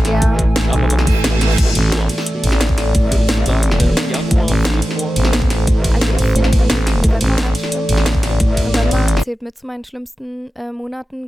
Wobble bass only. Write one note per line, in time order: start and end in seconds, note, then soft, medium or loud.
0.22 0.72 A1 loud
1.07 1.57 A1 loud
1.58 1.74 A1 loud
2.95 3.44 A1 loud
3.80 3.96 E1 loud
4.31 4.47 A1 loud
5.67 6.17 A1 loud
6.36 6.68 A1 loud
7.04 7.19 A1 loud
8.40 8.90 A1 medium